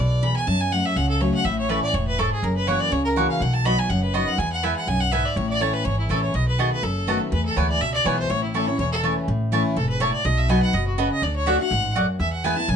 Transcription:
Already playing: B1
0.00 B2 D5
0.23 E2 B5
0.36 G#5
0.47 F#2 A5
0.61 G#5
0.71 F#3 A3 C#4 F#4 F#5
0.86 E5
0.96 C#2 C#3 F#5
1.09 A4
1.20 F#3 A3 C#4 F#4 C#5
1.34 F#5
1.45 A1 A2 E5
1.59 C#5
1.69 E3 A3 C#4 E4 B4 C#5 A5
1.82 D5
1.93 E1 A2 C#5
2.08 B4
2.19 G#2 A3 E4 A4 C#5 A5
2.32 G#4
2.43 F#1 F#2 A#4
2.56 B4
2.67 E3 A#3 C#4 E4 F#4 C#5 F#5
2.80 D5
2.91 C#2 C#3 C#5
3.05 A#4
3.16 E3 A#3 C#4 E4 F#4 C#5 F#5
3.30 F5
3.40 B1 B2 F#5
3.54 A5
3.65 F#3 B3 D#4 F#4 D#5 B5
3.79 G#5
3.89 F#1 F#2 F#5
4.03 B4
4.14 F#3 B3 D#4 F#4 D#5 B5
4.28 F#5
4.38 E2 G#5
4.52 F#5
4.63 E3 G#3 B3 E4 B4 E5 G#5
4.76 F#5
4.87 B1 F#2 G#5
5.00 F#5
5.12 G#2 B3 E4 B4 E5 G#5
5.25 D5
5.36 A1 A2 C#5
5.49 D5
5.60 E3 A3 C#4 E4 C#5 A5
5.74 B4
5.85 G#1 E2 C#5
5.99 E4
6.09 A1 E3 A3 C#4 E4 A4 C#5 A5
6.23 C#5
6.34 B1 B2 D#5
6.48 B4
6.59 D#3 A3 B3 F#4 G#4 D#5 A5
6.72 B4
6.83 F#1 F#2 A4
7.07 D#3 A3 B3 F#4 D#5 A5
7.32 E2 B4
7.45 A4
7.56 D2 E3 G#3 B3 E4 B4 C#5 G#5
7.70 D5
7.81 C#2 B2 E5
7.94 D5
8.04 B1 E3 G#3 B3 E4 B4 C#5 G#5
8.19 C5
8.30 A1 A2 C#5
8.44 E4
8.54 E3 A3 C#4 E4 A4 C#5 A5
8.67 C#4 E4 C#5
8.79 E1 E2 C#5
8.92 A4
9.03 E3 A3 C#4 E4 C#5 A5
9.28 A1 A2
9.52 E3 A3 C#4 E4 C#5 A5
9.76 E1 G#2 A4
9.89 B4
10.00 A2 A3 E4 C#5 A5
10.14 D5
10.25 B1 B2 D#5
10.38 E5
10.48 F#3 B3 D#4 F#4 D#5 G#5 B5
10.62 F#5
10.73 F#1 B2 D#5
10.88 F#4
10.98 C#3 B3 F#4 B4 D#5 B5
11.12 D#5
11.22 D2 D3 D5
11.36 C#5
11.46 D3 A3 D4 F#4 D5 E5 F#5
11.59 D4 F#4 F#5
11.71 A1 G#2
11.95 F#2 A3 F#4 D5 F#5
12.20 E2 E5
12.33 F#5
12.44 E3 G#3 B3 E4 B4 G#5
12.56 B3 E4 A5
12.68 B1 F#2 G#5

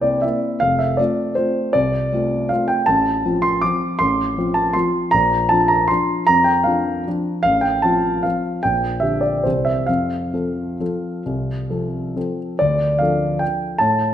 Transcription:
Already playing: C2 A#3 C4 E4 G5
0.01 D5
0.22 A#3 C4 E4 E5
0.60 F1 F5
0.79 E5
0.97 A3 C4 F4 D5
1.35 A3 C4 F4 C5
1.73 C2 D5
2.13 A3 C4 F4
2.49 A3 C4 F4 F5
2.68 G5
2.86 A1 A5
3.26 F3 C4 F4
3.42 C6
3.62 F3 C4 F4 D6
3.99 A1 C6
4.38 F3 C4 F4
4.54 A5
4.73 F3 C4 F4 C6
5.11 A#1 A#5
5.49 F3 D4 F4 A5
5.68 A#5
5.88 F3 D4 F4 C6
6.27 F2 A#5
6.44 G5
6.64 F3 D4 F4 F5
7.07 F3 D4 F4
7.43 A1 F5
7.61 G5
7.82 F3 C4 F4 A5
8.23 F3 C4 F4 F5
8.63 A#1 G5
9.00 D3 D4 G4 E5
9.21 D5
9.43 C2 E3 C4 G4 C5
9.65 E5
9.86 F2 F5
10.34 F3 C4 A4
10.80 F3 C4 A4
11.26 C2
11.70 F3 C4 A4
12.16 F3 C4 A4
12.59 D2 D5
12.99 F3 D4 A4 F5
13.39 G5
13.78 A2 A5

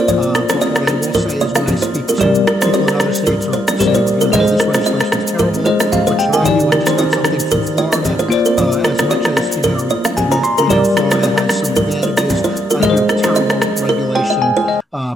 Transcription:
Already playing: A#3 F4 C5 D5
0.08 D5, low conga, shaker
0.22 shaker
0.35 A#4, cross-stick, low bongo, shaker
0.49 C5, cross-stick, low bongo, shaker
0.61 D5, high bongo, shaker
0.75 cross-stick, shaker
0.87 cross-stick, low bongo, shaker
1.02 shaker
1.14 A#4, low conga, shaker
1.29 shaker
1.41 D5, shaker
1.55 F5, cross-stick, low bongo, shaker
1.68 high bongo, low conga, shaker
1.82 C5, shaker
1.95 shaker
2.08 A#4, high bongo, shaker
2.18 G3 G4 A#4 D5, low conga, shaker
2.23 D5
2.35 shaker
2.47 A#4, cross-stick, low bongo, shaker
2.62 C5, cross-stick, low bongo, shaker
2.74 D5, high bongo, shaker
2.88 cross-stick, shaker
3.00 cross-stick, low bongo, shaker
3.15 shaker
3.26 A#4, low conga, shaker
3.42 shaker
3.53 C5, shaker
3.68 D5, cross-stick, low bongo, shaker
3.79 G3 G4 A#4 C5, high bongo, low conga, shaker
3.88 D5
3.95 C5, shaker
4.07 shaker
4.21 A#4, high bongo, shaker
4.30 G#3 G#4 B4 D#5, low conga, shaker
4.35 D#5
4.40 C5
4.47 shaker
4.60 A#4, cross-stick, low bongo, shaker
4.74 C5, cross-stick, low bongo, shaker
4.86 D#5, high bongo, shaker
5.00 cross-stick, shaker
5.12 cross-stick, low bongo, shaker
5.27 shaker
5.39 A#4, low conga, shaker
5.54 high bongo, shaker
5.64 G#3 G#4 C5 D#5, shaker
5.80 D#5, cross-stick, low bongo, shaker
5.92 F5, high bongo, low conga, shaker
6.07 C5, shaker
6.19 G5, shaker
6.33 A#4 G#5, high bongo, shaker
6.43 D#3 D#4 G4 D5, low conga, shaker
6.48 D5
6.60 shaker
6.72 A#4, cross-stick, low bongo, shaker
6.86 C5, cross-stick, low bongo, shaker
6.98 D5, high bongo, shaker
7.13 cross-stick, shaker
7.24 cross-stick, low bongo, shaker
7.39 shaker
7.51 A#4, low conga, shaker
7.66 shaker
7.78 D5, shaker
7.92 D#5, cross-stick, low bongo, shaker
8.05 high bongo, low conga, shaker
8.19 C5, shaker
8.29 A#3 F4 C5, shaker
8.33 D5
8.45 A#4, high bongo, shaker
8.58 D5, low conga, shaker
8.72 shaker
8.84 A#4, cross-stick, low bongo, shaker
8.99 C5, cross-stick, low bongo, shaker
9.11 D5, high bongo, shaker
9.25 cross-stick, shaker
9.37 cross-stick, low bongo, shaker
9.52 shaker
9.63 A#4, low conga, shaker
9.79 shaker
9.90 D5, shaker
10.05 F5, cross-stick, low bongo, shaker
10.17 G#5, high bongo, low conga, shaker
10.32 C5 A#5, shaker
10.44 C6, shaker
10.58 A#4 A#5, high bongo, shaker
10.68 G3 G4 A#4 D5, low conga, shaker
10.73 D5
10.84 shaker
10.97 A#4, cross-stick, low bongo, shaker
11.11 C5, cross-stick, low bongo, shaker
11.23 D5, high bongo, shaker
11.37 cross-stick, shaker
11.49 cross-stick, low bongo, shaker
11.64 shaker
11.76 A#4, low conga, shaker
11.91 shaker
12.02 C5, shaker
12.17 D5, cross-stick, low bongo, shaker
12.30 high bongo, low conga, shaker
12.44 C5, shaker
12.57 shaker
12.70 A#4, high bongo, shaker
12.80 G#3 G#4 A#4 D#5, low conga, shaker
12.85 D#5
12.90 C5
12.97 shaker
13.09 A#4, cross-stick, low bongo, shaker
13.23 C5, cross-stick, low bongo, shaker
13.35 D#5, high bongo, shaker
13.50 cross-stick, shaker
13.62 cross-stick, low bongo, shaker
13.77 shaker
13.89 A#4
14.15 C5 G5
14.30 D#5
14.42 G#5
14.57 C5
14.68 D#5

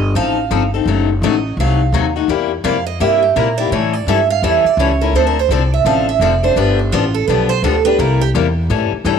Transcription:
Already playing: G1 D#5
0.15 A1 F3 C4 D#4 A4 F5
0.51 G1 F3 C4 D#4 A4
0.74 C4 D#4 A4
0.86 F#1 C3 F#3 A3 D#4 F#4
1.22 A1 C3 F#3 A3 D#4 F#4 D#5
1.57 C2 C3 F#3 A3 D#4 F#4 F5
1.92 D#2 C3 F#3 A3 D#4 F#4
2.16 A3 D#4 F#4
2.28 E2 C3 G3 A#3 E4 G4
2.64 F2 C3 G3 A#3 E4 G4 F5
2.87 D#5
3.00 G2 C3 G3 A#3 E4 G4 E5
3.23 G4
3.36 A#2 C3 G3 A#3 E4 G4 A#4
3.58 A#3 E4 G4 D5
3.71 A2 E3 G3 C#4 E4 A4 C#5
3.93 D5
4.07 G2 E3 G3 C#4 E4 A4 E5
4.30 F5
4.42 E2 E3 G3 C#4 E4 A4 E5
4.65 D5, muted upright bass stroke
4.77 C#2 E3 G3 C#4 E4 A4 C#5
5.01 C#4 E4 A4 A#4
5.13 D2 D3 F3 C4 D4 A4 C5
5.27 A#4
5.39 C5
5.49 C2 D3 F3 C4 D4 A4 D5
5.74 E5
5.85 A1 D3 F3 C4 D4 A4 F5
6.09 E5
6.20 F1 D3 F3 C4 D4 A4 D5
6.43 C4 D4 A4 C5
6.56 G1 D3 F3 B3 D4 G4 B4
6.79 D4
6.92 A1 D3 F3 B3 D4 F4 G4
7.14 A4
7.28 B1 D3 F3 B3 D4 G4 B4
7.49 C5
7.62 D2 D3 F3 B3 D4 G4 A4
7.85 B3 D4 G4 B4
7.99 C2 C3 G3 A#3 E4 G4 A#4
8.21 G4
8.35 E2 C3 G3 A#3 E4 G4
8.70 A2 E3 G3 C#4 E4 A4
8.92 muted upright bass stroke
9.05 G2 E3 G3 C#4 E4 A4 G5

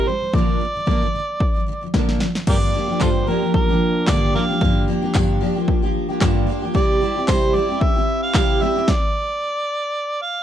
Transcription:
0.06 C3 G3 C5
0.21 C3 G3
0.34 A#2 D3 F3 A#3 D4 A#4 D5, kick
0.60 A#2 D3 F3
0.74 A#2 D3 F3
0.86 A#2 D3 F3 A#3 D4 A#4, kick
1.01 A#2 D3 F3
1.13 A#2 D3 F3
1.40 kick
1.55 A#2 D3 F3
1.67 A#2 D3 F3
1.81 A#2 D3 F3
1.94 A#2 D3 F3 A#3 D4 A#4, kick, snare
2.09 snare
2.20 A#2 D3 F3, snare
2.35 A#2 D3 F3, snare
2.47 G2 D3 F3 A#3 D4 G4 A#4 D5, kick, crash
2.73 F3 A#3 D4 G4
2.88 F3 A#3 D4 G4
3.00 G2 D3 F3 A#3 D4 F4 G4 A4 C5, kick, clap, tambourine
3.26 F3 A#3 D4 G4 A#4
3.41 F3 A#3 D4 G4
3.54 A#4, kick
3.68 F3 A#3 D4 G4
4.07 G2 D3 F3 A#3 D4 G4 D5, kick, clap, tambourine
4.34 F3 A#3 D4 G4 A#4 D5 F5
4.49 F3 A#3 D4 G4
4.61 G2 D3 F3 A#3 D4 G4, kick
4.87 F3 A#3 D4 G4
5.02 F3 A#3 D4 G4
5.14 G2 D3 F3 A#3 D4 G4, kick, clap, tambourine
5.41 F3 A#3 D4 G4
5.55 F3 A#3 D4 G4
5.68 kick
5.82 F3 A#3 D4 G4
6.08 F3 A#3 D4 G4
6.20 G2 D3 F3 A#3 D4 G4, kick, clap, tambourine
6.47 F3 A#3 D4 G4
6.62 F3 A#3 D4 G4
6.74 C3 G3 C4 E4 G4 D5, kick
7.01 G3 C4 E4 G4
7.15 C4 E4 G4
7.28 C3 G3 C4 E4 G4 C5, kick, clap, tambourine
7.54 G3 C4 E4 G4 D5
7.69 C4 E4 G4
7.81 E5, kick
7.95 C4 E4 G4
8.23 F5
8.34 C3 G3 C4 E4 G4, kick, clap, tambourine
8.61 G3 C4 E4 G4 E5
8.76 C4 E4 G4
8.88 D5, kick, snare
10.22 F5

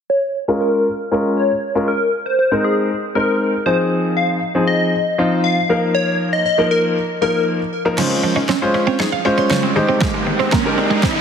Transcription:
0.10 C#5
0.48 G#3 C#4 F4 A#4
0.61 A#4
1.11 G#3 C#4 F4 A#4
1.37 C#5
1.75 G#3 C#4 F4 A#4
1.88 A#4
2.26 C5
2.39 C5
2.51 G#3 C4 D#4 A#4
2.64 G#4
3.15 G#3 C4 D#4 A#4
3.66 F3 C4 D#4 G#4 C5
4.17 F5
4.55 F3 C4 D#4 G#4
4.67 D#5
5.18 F3 C4 D#4 F4
5.44 F5
5.69 F3 A#3 D#4 A#4
5.95 C#5
6.33 D#5
6.46 D#5
6.58 F3 A#3 D#4 A#4
6.71 A#4
7.21 F3 A#3 D#4 A#4
7.85 F3 A#3 D#4 A#4
7.98 C#3 G#3 C#4 F4 C5, snare, crash, riser
8.11 C4
8.23 F3, muted clean electric guitar stroke
8.36 C#4 D#4
8.49 C4 C#4, snare
8.62 G#3 C#4 F4 C5
8.74 C#4, muted clean electric guitar stroke
8.87 C4 C#5
9.00 D#4 G#4, snare
9.12 F5, muted clean electric guitar stroke
9.25 G#3 C#4 F4 C5 C#5
9.38 C#4 C6
9.50 C#3 C#4, snare
9.63 C4
9.76 D#3 G#3 D#4 G4 C5, muted clean electric guitar stroke
9.89 C4
10.01 G#2 G#3, kick, snare
10.14 G#3
10.27 D#3, muted clean electric guitar stroke
10.39 C4
10.52 G#3 A#3, kick, snare
10.65 G#3 D#4 G4 A#4
10.77 C4, muted clean electric guitar stroke
10.90 G#3 G#4
11.03 C4 G4, kick, snare
11.16 D#5, muted clean electric guitar stroke

